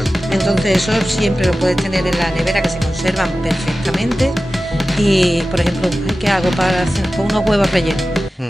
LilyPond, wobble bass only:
\new Staff \with { instrumentName = "Wobble bass" } { \clef bass \time 4/4 \key e \minor \tempo 4 = 174 e,,4 e,,2 e,,4 | e,,4. fis,,4. e,,4~ | e,,4 e,,2 e,,4 | e,,4. fis,,4. e,,4~ |
e,,4 e,,4. e,,4 g,,8 | e,,4. fis,,4. e,,4 | }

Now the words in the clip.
Entonces, eso siempre lo puedes tener en la nevera, que se conservan perfectamente. Y, por ejemplo, ¿qué hago para hacer pues unos huevos rellenos? Mm.